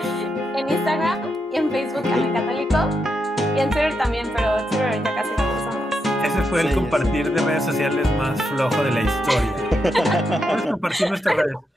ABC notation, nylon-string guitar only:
X:1
M:4/4
L:1/16
Q:"Swing 16ths" 1/4=90
K:Ab
V:1 name="Nylon-string guitar"
[F,A,CFA]2 [A,CFA]2 [F,A,CFA]2 [A,CFA] [CFA]2 [CFA] [A,CFA]2 [F,A,CFA]2 [A,CFA] [CFA] | [A,,E,A,CEA]2 [A,CEA]2 [A,,E,A,CEA]2 [A,CEA] [A,CEA]2 [A,CEA] [A,CEA]2 [A,,E,A,CEA]2 [A,CEA] [A,CEA] | [D,A,DFA]2 [A,DFA]2 [D,A,DFA]2 [A,DFA]3 [DFA] [A,DFA] [DFA] [D,A,DFA]2 [A,DFA] [DFA] | [A,,E,A,CEA]2 [A,CEA]2 [A,,E,A,CEA]2 [A,CEA] [A,CE]2 [A,CEA] [A,CE]2 [A,,E,A,CE]2 [A,CEA] [A,CEA] |]